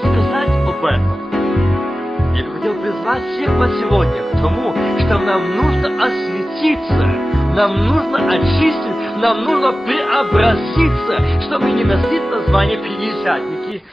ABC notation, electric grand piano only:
X:1
M:4/4
L:1/8
Q:"Swing 16ths" 1/4=70
K:E
V:1 name="Electric grand piano"
[G,B,CEF]3 [G,B,CEF] z4 | [G,B,CEF]3 [G,B,CEF] z4 | [G,B,CEF]3 [G,B,CEF] z4 | [G,B,CEF]3 [G,B,CEF] z4 |]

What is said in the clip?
сказать об этом. Я бы хотел призвать всех вас сегодня к тому, что нам нужно осветиться, нам нужно очистить, нам нужно преобразиться, чтобы не носить название пятидесятники